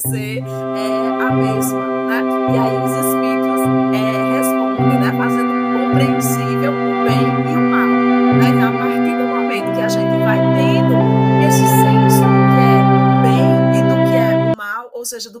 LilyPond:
<<
  \new Staff \with { instrumentName = "Violin" } { \time 12/8 \key c \major \tempo 4. = 50 r8 e''4. e''4. e''4. e''4 | f''8 f''4. f''4. f''4. f''4 | e''4. a''4. g''4. e''4. | }
  \new Staff \with { instrumentName = "Violin" } { \time 12/8 \key c \major r8 g'4. g'4. g'4. g'4 | g'8 g'4. g'4. g'4. g'4 | e'4. a'4. g'4. e'4. | }
  \new Staff \with { instrumentName = "Viola" } { \time 12/8 \key c \major r8 c'4. c'4. c'4. c'4 | b8 b4. b4. b4. b4 | g1. | }
  \new Staff \with { instrumentName = "Cello" } { \clef bass \time 12/8 \key c \major c4. c4. c4. c4. | c4. c4. c4. c4. | c1. | }
>>